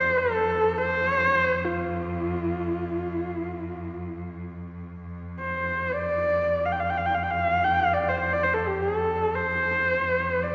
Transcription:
0.00 5.02 F2 medium
0.00 0.19 C5 medium
0.17 0.79 A4 medium
0.78 1.66 C5 loud
1.64 4.21 F4 medium
5.03 10.05 F2 medium
5.40 5.93 C5 medium
5.92 6.67 D5 medium
6.66 6.74 F5 medium
6.72 6.82 G5 medium
6.80 6.92 F5 medium
6.90 6.99 G5 medium
6.98 7.08 F5 medium
7.06 7.16 G5 medium
7.15 7.25 F5 medium
7.23 7.33 G5 medium
7.31 7.66 F5 medium
7.64 7.81 G5 medium
7.80 7.95 F5 medium
7.94 8.10 D5 medium
8.09 8.20 C5 medium
8.20 8.35 C5 medium
8.33 8.44 D5 medium
8.43 8.55 C5 medium
8.54 8.69 A4 medium
8.67 8.83 G4 medium
8.82 9.36 A4 medium
9.35 10.45 C5 medium
10.05 10.55 F2 medium
10.43 10.55 D5 medium

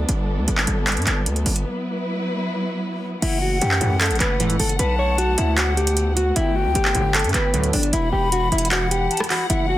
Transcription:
0.00 3.18 B3 medium
0.00 1.62 D4 medium
0.09 0.40 G1 loud
0.09 1.64 G3 medium
0.09 1.64 A4 medium
0.09 closed hi-hat medium
0.38 0.47 D2 loud
0.48 0.67 G1 loud
0.48 closed hi-hat medium
0.58 clap medium
0.67 0.98 G1 loud
0.67 closed hi-hat medium
0.87 clap loud
0.87 closed hi-hat medium
0.92 closed hi-hat medium
0.97 1.06 G2 medium
0.97 closed hi-hat soft
1.02 closed hi-hat soft
1.07 1.28 G1 loud
1.07 clap medium
1.07 closed hi-hat medium
1.26 1.45 D2 loud
1.26 closed hi-hat medium
1.36 closed hi-hat soft
1.46 1.65 G1 loud
1.46 closed hi-hat medium
1.46 open hi-hat medium
1.56 closed hi-hat medium
1.65 3.21 F#3 medium
1.65 3.21 E4 medium
1.65 3.21 B4 medium
3.22 3.60 F#1 loud
3.22 4.78 E3 medium
3.22 4.78 A3 medium
3.22 4.78 C#4 medium
3.22 3.40 E4 loud
3.22 6.33 F#5 medium
3.22 4.36 F#5 loud
3.22 closed hi-hat medium
3.22 crash loud
3.42 3.60 F#4 medium
3.61 3.80 F#2 loud
3.61 3.98 G4 medium
3.61 closed hi-hat medium
3.71 clap medium
3.81 3.90 C#2 loud
3.81 4.12 F#2 loud
3.81 3.90 A2 medium
3.81 3.90 E3 loud
3.81 closed hi-hat medium
4.01 4.19 A4 medium
4.01 clap loud
4.01 closed hi-hat medium
4.06 closed hi-hat medium
4.10 4.20 A1 loud
4.10 closed hi-hat soft
4.15 closed hi-hat soft
4.20 4.58 F#1 loud
4.20 4.57 B4 medium
4.20 clap medium
4.20 closed hi-hat medium
4.40 4.57 C#2 loud
4.40 4.57 A2 loud
4.40 4.57 E3 loud
4.40 closed hi-hat medium
4.50 closed hi-hat soft
4.60 4.78 F#1 loud
4.60 4.77 A4 medium
4.60 closed hi-hat medium
4.60 open hi-hat medium
4.69 closed hi-hat medium
4.79 5.36 B1 loud
4.79 6.35 D3 medium
4.79 7.90 A3 medium
4.79 9.46 B3 medium
4.79 4.97 B4 medium
4.79 5.54 A5 loud
4.79 closed hi-hat medium
4.99 5.17 C#5 medium
5.18 5.36 F#4 loud
5.18 closed hi-hat medium
5.38 6.32 D2 loud
5.38 5.56 E4 medium
5.38 closed hi-hat medium
5.57 5.75 F#4 medium
5.57 5.95 F#5 medium
5.57 clap loud
5.57 closed hi-hat medium
5.77 6.14 G4 medium
5.77 closed hi-hat medium
5.87 closed hi-hat medium
5.97 closed hi-hat medium
6.16 6.34 F#4 medium
6.16 closed hi-hat medium
6.36 6.67 G1 loud
6.36 7.91 D3 medium
6.36 6.54 E4 loud
6.36 7.91 G4 medium
6.36 7.50 G5 loud
6.36 closed hi-hat medium
6.56 6.74 F#4 medium
6.65 6.75 D2 loud
6.75 6.94 G1 loud
6.75 7.12 G4 medium
6.75 closed hi-hat medium
6.85 clap medium
6.95 7.26 G1 loud
6.95 7.03 B1 loud
6.95 7.03 A2 loud
6.95 7.03 D3 loud
6.95 closed hi-hat medium
7.14 7.32 A4 medium
7.14 clap loud
7.14 closed hi-hat medium
7.19 closed hi-hat medium
7.24 7.34 G2 loud
7.24 closed hi-hat soft
7.29 closed hi-hat soft
7.34 7.55 G1 loud
7.34 7.71 B4 medium
7.34 clap medium
7.34 closed hi-hat medium
7.54 7.70 B1 loud
7.54 7.72 D2 loud
7.54 7.70 A2 loud
7.54 7.70 D3 loud
7.54 closed hi-hat medium
7.63 closed hi-hat medium
7.73 7.92 G1 loud
7.73 7.91 D4 medium
7.73 closed hi-hat medium
7.73 open hi-hat medium
7.83 closed hi-hat medium
7.93 8.12 E1 loud
7.93 9.78 E3 medium
7.93 8.11 E4 medium
7.93 9.78 F#5 medium
7.93 8.67 B5 loud
7.93 closed hi-hat medium
8.12 8.50 E1 loud
8.12 8.30 G4 medium
8.32 8.50 F#4 medium
8.32 closed hi-hat medium
8.52 9.08 E1 loud
8.52 8.70 E4 medium
8.52 closed hi-hat medium
8.58 closed hi-hat medium
8.65 closed hi-hat medium
8.71 8.89 F#4 medium
8.71 9.08 F#5 medium
8.71 clap loud
8.71 closed hi-hat medium
8.91 9.28 G4 medium
8.91 closed hi-hat medium
9.11 9.29 A5 medium
9.11 closed hi-hat medium
9.17 cross-stick loud
9.17 closed hi-hat medium
9.24 closed hi-hat medium
9.30 9.48 F#4 medium
9.30 9.49 B5 medium
9.30 clap medium
9.30 open hi-hat medium
9.50 9.78 F#1 loud
9.50 9.78 A3 medium
9.50 9.78 C#4 medium
9.50 9.68 E4 loud
9.50 9.78 F#5 loud
9.50 closed hi-hat medium
9.69 9.78 F#4 medium

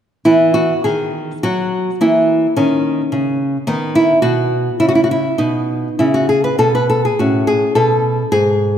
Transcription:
0.25 0.72 E3 medium
0.25 1.97 B3 soft
0.25 0.53 E4 medium
0.54 0.82 F#4 medium
0.84 1.32 D#3 medium
0.84 1.41 G#4 medium
1.43 1.89 F#3 medium
1.43 1.98 F#4 medium
2.01 2.46 E3 medium
2.01 3.63 A#3 soft
2.01 2.55 E4 medium
2.56 3.01 D#3 medium
2.56 3.63 C#4 medium
3.12 3.56 C#3 medium
3.67 4.12 D#3 medium
3.67 4.76 B3 soft
3.67 3.94 D#4 medium
3.95 4.22 E4 medium
4.22 4.68 B2 medium
4.22 4.77 F#4 medium
4.80 5.28 C#3 medium
4.80 4.88 E4 medium
4.89 4.95 F#4 medium
4.95 5.03 E4 medium
5.04 5.11 F#4 medium
5.11 5.38 E4 medium
5.38 5.87 B2 soft
5.38 7.15 B3 soft
5.38 5.97 D#4 medium
5.99 6.48 C#3 soft
5.99 6.14 E4 medium
6.14 6.29 F#4 medium
6.29 6.44 G#4 medium
6.44 6.58 B4 medium
6.58 7.07 B2 soft
6.58 6.74 A4 medium
6.75 6.89 B4 medium
6.90 7.05 A4 medium
7.05 7.19 G#4 medium
7.19 7.65 A2 medium
7.19 8.77 C#4 soft
7.19 7.46 F#4 medium
7.47 7.74 G#4 medium
7.75 8.21 B2 soft
7.75 8.30 A4 medium
8.32 8.77 G#2 medium
8.32 8.77 G#4 medium

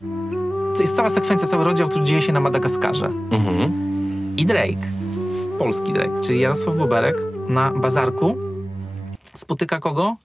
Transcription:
0.00 1.87 G2 medium
0.00 0.34 E4 medium
0.32 0.52 F#4 medium
0.51 2.38 G4 medium
1.88 8.26 G2 medium
2.36 3.13 F#4 medium
3.11 3.35 E4 medium
3.35 3.40 E4 medium
3.39 4.44 D4 medium
5.00 5.18 E4 medium
5.16 5.53 F#4 medium
5.51 5.60 G4 medium
5.59 5.64 A4 medium
5.64 6.31 G4 medium
5.64 5.69 A4 medium
6.30 6.39 A4 medium
6.38 6.45 B4 medium
6.45 6.50 B4 medium
6.49 6.80 A4 medium
6.78 6.84 C5 medium
6.83 7.16 B4 medium
7.15 7.31 A4 medium
7.32 8.57 G4 medium
7.32 7.36 A4 medium
8.27 9.15 G2 medium

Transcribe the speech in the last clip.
to Jest cała sekwencja, cały rozdział, który dzieje się na Madagaskarze. Mhm. I Drake, polski Drake, czyli Jarosław Boberek na bazarku spotyka kogo?